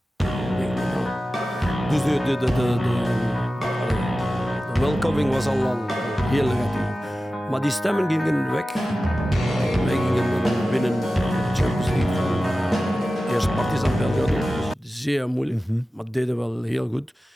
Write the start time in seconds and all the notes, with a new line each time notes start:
0.20 B1 B2, kick, open hi-hat
0.50 F#3
0.77 D#4, open hi-hat
1.05 B3
1.34 D#4, cross-stick, open hi-hat
1.62 B1 B3, kick
1.90 F#3, open hi-hat
2.20 D#4
2.47 B2, kick, open hi-hat
2.78 B1 F#3
3.05 D#4, open hi-hat
3.34 B3
3.61 B2 D#4, cross-stick, open hi-hat
3.90 B1 B3, kick
4.19 F#3, open hi-hat
4.47 D#4
4.75 G#1 G#2, kick, open hi-hat
5.05 G#3
5.32 D#4, open hi-hat
5.62 B3
5.88 D#4, cross-stick, open hi-hat
6.18 G#1 B3, kick
6.46 G#3, open hi-hat
6.75 D#4
7.04 G#2
7.33 G#3
7.63 D#4
7.91 B3
8.19 D#4
8.49 B3
8.75 G#3, snare
8.90 high tom
9.04 D#4, mid tom
9.18 floor tom
9.32 B1 B2, kick, crash
9.60 D#3, open hi-hat
9.74 F#2, kick
9.89 F#3, open hi-hat
10.17 D#4, open hi-hat
10.45 F#3, snare, open hi-hat
10.74 D#3, open hi-hat
11.02 F#3, open hi-hat
11.16 B1, kick
11.31 B1 B3, open hi-hat
11.59 B1 B2, kick, open hi-hat
11.87 B2 D#3, kick, open hi-hat
12.01 F#2, kick
12.16 F#3, open hi-hat
12.44 D#4, open hi-hat
12.72 F#3, snare, open hi-hat
13.01 D#3, open hi-hat
13.15 snare
13.28 F#3, open hi-hat
13.43 A1, kick
13.58 B3, open hi-hat
13.85 G#1 G#2, kick, open hi-hat
14.13 D#3, open hi-hat
14.28 D#2, kick
14.42 G#3, open hi-hat
14.70 open hi-hat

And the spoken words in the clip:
denk niet na. Dus de, de, de, de, de, allee, eh, de welcoming was al, al, al heel negatief. Maar die stemmen gingen weg. Eh, wij gingen dan winnen eh, in de Champions League van uh, eerst Partizan Belgrado. Dat was zeer moeilijk, maar deden wel heel goed.